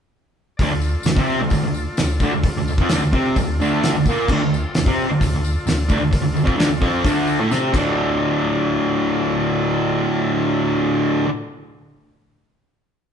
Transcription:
0.57 D2 D3 F4 A4 D5, kick, open hi-hat
0.73 D2
0.81 tambourine
1.03 D2, snare, open hi-hat, tambourine
1.17 C3 C4, kick
1.41 D2
1.50 D2, kick, open hi-hat, tambourine
1.64 D2
1.74 tambourine
1.97 D2, snare, open hi-hat, tambourine
2.20 D2 D3, kick, tambourine
2.34 D2
2.44 muted distorted electric guitar stroke, kick, open hi-hat
2.57 D2
2.68 D2, tambourine
2.78 F2 F3, kick
2.89 D2, snare, open hi-hat, tambourine
2.93 D3
3.03 D2
3.13 C3 C4, kick
3.36 D2, kick, open hi-hat, tambourine
3.60 D2 D3, tambourine
3.83 snare, open hi-hat, tambourine
3.97 D2
4.06 A#2 A#3, kick, tambourine
4.28 D2 D3 F4 A4 D5, kick, crash
4.43 D2
4.54 tambourine
4.75 D2, snare, open hi-hat, tambourine
4.86 C3 C4, kick
4.99 tambourine
5.10 D2
5.21 D2, kick, open hi-hat, tambourine
5.35 D2
5.44 tambourine
5.67 D2, snare, open hi-hat, tambourine
5.89 D2 D3, kick, tambourine
5.99 D2
6.11 muted distorted electric guitar stroke, kick, open hi-hat, tambourine
6.22 D2
6.34 D2, tambourine
6.44 F2 F3, kick
6.57 D2 D3, snare, open hi-hat, tambourine
6.69 D2
6.81 F2 F3, kick
7.05 D2 D3, kick, open hi-hat, tambourine
7.28 tambourine
7.40 A2 A3
7.51 C3 C4, snare, tambourine
7.73 D2 A2 D3 F4 A4 D5, kick, crash, tambourine

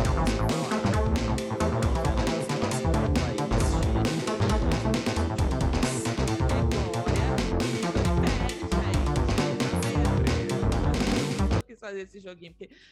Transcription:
Already playing: G1 A3 E4 G4 C5
0.05 C3, kick, ride
0.17 E3
0.27 A1, snare, ride
0.39 A1 A2
0.49 E3, snare, open hi-hat
0.61 A#2, snare
0.71 A3, snare, ride
0.83 G2 A#2, snare
0.93 A3, kick, ride
1.06 E2, kick
1.15 A1 A2, snare, ride
1.28 C2 A2
1.38 ride
1.50 A2
1.60 E2 A3, ride
1.72 A#2
1.82 A1 A2, kick, ride
1.95 E3, ride
2.04 A1 D3, kick, ride
2.17 A1 A2, snare
2.27 E3, snare, ride
2.39 A#2
2.49 D3, snare, ride
2.62 G2, snare
2.71 C3, ride
2.84 E3, kick
2.93 A2 D3, ride
3.06 E2, kick
3.16 E2 C3, snare, ride
3.29 A#2
3.38 D3, ride
3.51 G1 A#2, snare
3.60 C3, kick, ride
3.73 E3
3.83 A1, kick, ride
3.95 A1 A2
4.05 E3, snare, open hi-hat
4.18 A#2, snare
4.27 A3, ride
4.40 G2 A#2, snare
4.49 A3, kick, ride
4.62 E2, kick
4.72 A1 E3, snare, ride
4.84 C2 A3
4.94 G2, snare, ride
5.06 A2, snare, ride
5.16 E2 A3, ride
5.29 A2
5.38 F1 F2 F4 A4, kick, ride
5.51 C3, ride
5.61 F1 A#2, kick, ride
5.73 F1 F2, snare
5.83 C3, snare, ride
5.96 G2
6.05 A#2, snare, ride
6.18 C2, snare
6.28 A2, ride
6.40 C3, kick
6.49 F2 A#2, ride
6.62 D2, kick
6.72 D2 A2, snare, ride
6.84 G2
6.94 A#2, ride
7.06 C2 G2, snare
7.16 A2, kick, ride
7.29 C3
7.38 F1, snare, ride
7.51 F1 F2
7.60 C3, snare, open hi-hat
7.73 G2, snare
7.83 F3, snare, ride
7.95 C2 G2, snare
8.05 F3, kick, ride
8.17 C2, kick
8.27 F1 F2, snare, ride
8.40 A1 F2
8.49 ride
8.62 F2
8.71 C2 F3, ride
8.84 G2
8.94 G1 G2 G3 D4 A#4, kick, ride
9.06 D3, ride
9.16 G1 C3, kick, ride
9.28 G1 G2, snare
9.38 D3, snare, ride
9.50 A2
9.60 C3, snare, ride
9.73 F2
9.83 A#2, ride
9.95 D3, kick
10.04 G2 C3, ride
10.17 E2, kick
10.27 E2 A#2, snare, ride
10.40 A2
10.49 C3, ride
10.62 F1 A2, kick
10.72 A#2, ride
10.84 D3, kick
10.93 G1, snare, ride
11.00 snare, ride
11.06 G1 G2, snare, ride
11.12 snare, ride
11.16 D3, snare, open hi-hat
11.29 A2, snare
11.39 G3, kick, ride
11.51 F2 A2, snare

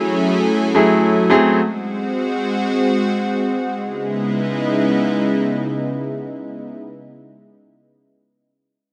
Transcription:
Already playing: F#3 A3 C#4 E4 G#4
0.75 F#3 A3 E4 G#4
1.30 F#3 G#3 A3 C4 F#4 G#4
3.77 C#3 G#3 B3 D#4 E4

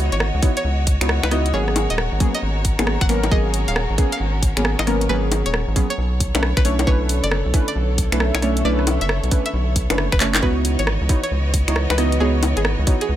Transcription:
Already playing: E3 B3 D#4 E4 F#4 C#5 D#5 F#5
0.12 G#1 C#5, closed hi-hat
0.20 cross-stick
0.34 C#2
0.42 B3 D#4 E4 F#4 C#5, kick, open hi-hat
0.57 C#5, closed hi-hat
0.65 C#2
0.87 kick, open hi-hat
1.01 C#2 B3 D#4 E4 F#4 C#5, finger snap, closed hi-hat
1.09 cross-stick
1.23 C#2 B4, finger snap, closed hi-hat, high bongo
1.31 B3 D#4 E4 F#4 D#5, cross-stick, open hi-hat
1.46 closed hi-hat
1.53 G#1 F#3 A#3 B3 C#4 G#4 A#4 C#5
1.68 A#5, cross-stick
1.76 open hi-hat, high bongo
1.90 D#1 D#5, closed hi-hat
1.98 cross-stick
2.12 G#1
2.20 F#3 A#3 B3 C#4 G#4, kick, open hi-hat
2.26 C#5
2.35 D#5, closed hi-hat
2.43 G#1
2.65 kick, open hi-hat
2.79 G#1 F#3 A#3 B3 C#4 G#4, finger snap, closed hi-hat, high bongo
2.87 cross-stick
3.01 G#1 F#5, finger snap, kick, closed hi-hat
3.09 F#3 A#3 B3 C#4 A#4, finger snap, open hi-hat
3.24 closed hi-hat, high bongo
3.31 G#1 F#3 A#3 B3 C#4 G#4 D#5, kick
3.54 open hi-hat
3.68 D#1 F5, closed hi-hat
3.76 cross-stick
3.90 G#1
3.98 F#3 A#3 B3 C#4 G#4, kick, open hi-hat
4.12 F5, closed hi-hat
4.20 G#1
4.43 kick, open hi-hat
4.57 G#1 F#3 A#3 B3 C#4 G#4, finger snap, closed hi-hat
4.65 cross-stick
4.79 G#1 D#5, finger snap, closed hi-hat, high bongo
4.87 F#3 A#3 B3 C#4 A#4, cross-stick, open hi-hat
5.01 closed hi-hat
5.09 G#1 F#3 A#3 B3 C#4 G#4 B4
5.32 open hi-hat, high bongo
5.46 D#1 C#5, closed hi-hat
5.54 cross-stick
5.68 G#1
5.76 F#3 A#3 B3 C#4 G#4, kick, open hi-hat
5.90 C#5, closed hi-hat
5.98 B1 D3 B3 A4 C#5
6.20 kick, open hi-hat
6.35 B1 A3 C#4 D4 E4 B4, finger snap, closed hi-hat, high bongo
6.39 A4, cross-stick
6.57 B1 B4, finger snap, kick, closed hi-hat
6.65 A3 C#4 D4 E4 C#5, open hi-hat
6.79 closed hi-hat, high bongo
6.87 B1 A3 C#4 D4 E4 B4 C#5, kick
7.09 open hi-hat
7.24 F#1 D5, closed hi-hat
7.31 cross-stick
7.46 B1
7.54 A3 C#4 D4 E4 B4, kick, open hi-hat
7.68 D5, closed hi-hat
7.76 B1 C#5
7.81 E5
7.98 kick, open hi-hat
8.12 B1 A3 C#4 D4 E4 B4, finger snap, closed hi-hat
8.20 cross-stick
8.35 B1 C#5, finger snap, closed hi-hat, high bongo
8.42 A3 C#4 D4 E4 C#5, cross-stick, open hi-hat
8.57 closed hi-hat
8.65 B1 A3 C#4 D4 E4 B4 D5
8.79 cross-stick
8.87 open hi-hat, high bongo
9.01 F#1 E5, closed hi-hat
9.09 cross-stick
9.23 B1, closed hi-hat
9.31 A3 C#4 D4 E4 B4, kick, open hi-hat
9.46 E5, closed hi-hat
9.54 B1
9.76 kick, open hi-hat
9.90 F#1 A3 C#4 D4 E4 B4, finger snap, closed hi-hat, high bongo
9.98 cross-stick
10.12 F#1 B4, finger snap, kick, closed hi-hat
10.20 A3 C#4 D4 E4 C#5, clap, open hi-hat
10.35 clap, closed hi-hat, high bongo
10.42 C#2 E3 B3 D#4 E4 F#4 B4 C#5 D#5, kick
10.65 open hi-hat
10.79 G#1 C#5, closed hi-hat
10.87 cross-stick
11.01 C#2 B4
11.09 B3 D#4 E4 F#4 C#5, kick, open hi-hat
11.24 C#5 D#5, closed hi-hat
11.31 C#2
11.38 F#5
11.54 kick, open hi-hat
11.68 C#2 B3 D#4 E4 F#4 C#5, finger snap, closed hi-hat
11.76 cross-stick
11.90 C#2 B4, finger snap, closed hi-hat, high bongo
11.98 B3 D#4 E4 F#4 D#5, cross-stick, open hi-hat
12.12 closed hi-hat
12.20 C#2 B3 D#4 E4 F#4 G#4 C#5
12.43 open hi-hat, high bongo
12.57 G#1 G#4, closed hi-hat
12.65 cross-stick
12.79 C#2
12.87 B3 D#4 E4 F#4 C#5, kick, open hi-hat
13.01 G#4, closed hi-hat
13.09 C#2

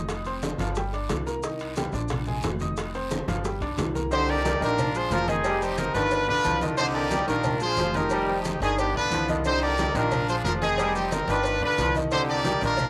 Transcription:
Already playing: F1 D#4 D#5 D#6
0.09 high bongo, high conga, high timbale, long guiro, maracas
0.25 C4 C5 C6, high conga, high timbale, maracas
0.42 high bongo, high conga, low timbale, short guiro, maracas
0.58 G1 F3 F4 F5, high bongo, high conga, high timbale, short guiro, maracas
0.75 G3 G4 G5, high bongo, high conga, long guiro, maracas
0.93 D4 D5 D6, high bongo, high conga, high timbale, maracas
1.09 C2, high bongo, low bongo, high conga, high timbale, low timbale, short guiro, maracas
1.26 A#3 A#4 A#5, high bongo, short guiro, maracas
1.43 D#3 D#4 D#5, high bongo, high conga, long guiro, maracas
1.59 high conga, high timbale, maracas
1.76 G3 G4 G5, high bongo, high conga, high timbale, low timbale, short guiro, maracas
1.92 A#1 D4 D5 D6, high conga, short guiro, maracas
2.08 high bongo, high conga, low conga, high timbale, long guiro, maracas
2.25 G#3 G#4 G#5, high conga, low conga, maracas
2.42 F1, high bongo, low bongo, high conga, high timbale, low timbale, short guiro, maracas
2.59 D#4 D#5 D#6, high conga, short guiro, maracas
2.77 high bongo, high conga, high timbale, long guiro, maracas
2.94 C4 C5 C6, high conga, high timbale, maracas
3.11 high bongo, high conga, low timbale, short guiro, maracas
3.28 G1 F3 F4 F5, high bongo, high conga, high timbale, short guiro, maracas
3.44 G3 G4 G5, high bongo, high conga, long guiro, maracas
3.61 B1 D4 D5 D6, high bongo, high conga, high timbale, maracas
3.78 C2, high bongo, low bongo, high conga, high timbale, low timbale, short guiro, maracas
3.95 A#3 A#4 A#5, high bongo, high conga, short guiro, maracas
4.11 C3 D3 C4 D#4 G4 C5 D#5, cowbell, high conga, long guiro, maracas
4.28 G4 A#4 D5, high conga, low agogo
4.45 G3 G4 A#4, cowbell, high conga, low agogo, short guiro, maracas
4.61 A#1 D#3 D4 F4 A#4 D5, cowbell, short guiro, maracas
4.78 cowbell, high conga, low conga, low agogo, long guiro, maracas
4.94 F3 F4 G#4 C5, high conga, maracas
5.10 F1 F3 A#4, cowbell, high conga, low timbale, low agogo, short guiro, maracas
5.28 D#3 C4 D#4 G#4 D#5, cowbell, high conga, low agogo, short guiro, maracas
5.44 G3, cowbell, high conga, low agogo, long guiro, maracas
5.61 F3 G4 C5, high conga, maracas
5.77 A#4, cowbell, high conga, low agogo, short guiro, maracas
5.94 G1 D#3 D4 F4 B4 D5, cowbell, high conga, low agogo, short guiro, maracas
6.11 cowbell, high conga, long guiro, maracas
6.28 B1 D3 D4 F4 B4 D5, high conga, low agogo
6.44 C2 F3, cowbell, high conga, low agogo, short guiro, maracas
6.61 D#3 D#4 D#5, high conga, low agogo, short guiro, maracas
6.77 C3 D3 C4 D#4 G4 C5 D#5, cowbell, high conga, long guiro, maracas
6.94 G4 A#4 D5, high conga, low agogo
7.11 G3 G4 A#4, cowbell, high conga, low agogo, short guiro, maracas
7.27 A#1 D#3 D4 F4 A#4 D5, cowbell, short guiro, maracas
7.43 cowbell, high conga, low conga, low agogo, long guiro, maracas
7.60 F3 F4 G#4 C5, high conga, maracas
7.77 F1 F3, cowbell, high conga, low timbale, low agogo, short guiro, maracas
7.94 D#3 D#4 G4 A#4 D#5, cowbell, high conga, low agogo, short guiro, maracas
8.10 G3, cowbell, high conga, low agogo, long guiro, maracas
8.28 F3 G4 C5, high conga
8.44 cowbell, high conga, low agogo, short guiro, maracas
8.60 G1 D#3 D4 G#4 D5, cowbell, high conga, low agogo, short guiro, maracas
8.78 B3 D4 G4, cowbell, high conga, long guiro, maracas
8.94 B1 D3 D4 F4 B4 D5, high conga, low agogo
9.11 C2 F3, cowbell, high conga, low agogo, short guiro, maracas
9.28 D#3 D#4 D#5, high conga, low agogo, short guiro, maracas
9.44 C3 D3 C4 D#4 G4 C5 D#5, cowbell, high conga, long guiro, maracas
9.62 G4 A#4 D5, high conga, low agogo
9.78 G3 G4 A#4, cowbell, high conga, low agogo, short guiro, maracas
9.95 A#1 D#3 D4 F4 A#4 D5, cowbell, short guiro, maracas
10.11 cowbell, high conga, low conga, low agogo, long guiro, maracas
10.28 F3 F4 G#4 C5, high conga, maracas
10.44 F1 F3 A#4, cowbell, high conga, low timbale, low agogo, short guiro, maracas
10.61 D#3 C4 D#4 G#4 D#5, cowbell, high conga, low agogo, short guiro, maracas
10.78 G3, cowbell, high conga, low agogo, long guiro, maracas
10.95 F3 G4 C5, high conga, maracas
11.11 A#4, cowbell, high conga, low agogo, short guiro, maracas
11.28 G1 D#3 D4 F4 B4 D5, cowbell, high conga, low agogo, short guiro, maracas
11.44 cowbell, high conga, long guiro, maracas
11.61 B1 D3 D4 F4 B4 D5, high conga, low agogo
11.78 C2 F3, cowbell, high conga, low agogo, short guiro, maracas
11.94 D#3 D#4 D#5, high conga, low agogo, short guiro, maracas
12.11 C3 D3 C4 D#4 G4 C5 D#5, cowbell, high conga, long guiro, maracas
12.28 G4 A#4 D5, high conga, low agogo
12.45 G3 G4 A#4, cowbell, high conga, low agogo, short guiro, maracas
12.61 A#1 D#3 D4 F4 A#4 D5, cowbell, short guiro, maracas
12.77 cowbell, high conga, low conga, low agogo, long guiro, maracas

